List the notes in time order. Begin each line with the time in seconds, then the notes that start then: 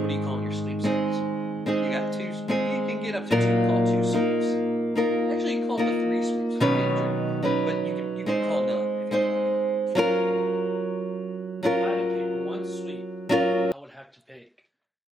Already playing: G#2 D#3 G#3 C4 D#4 G#4
0.84 G#3 C4 D#4 G#4
1.66 G#3 C4 D#4 G#4
2.48 G#3 C4 D#4 G#4
3.31 A#2 F#3 A#3 D#4 F4 A#4
4.13 A#3 D#4 F4 A#4
4.96 A#3 D#4 F4 A#4
5.77 A#3 D#4 F4 A#4
6.60 B2 D#3 F#3 C#4 D#4 B4
7.43 F#3 C#4 D#4 B4
8.26 G#3 C4 D#4 C5
9.11 G#3 C4 D#4 C5
9.95 F#3 C#4 F4 A#4
11.63 F#3 C#4 F4 A#4
13.29 F#3 C#4 F4 A#4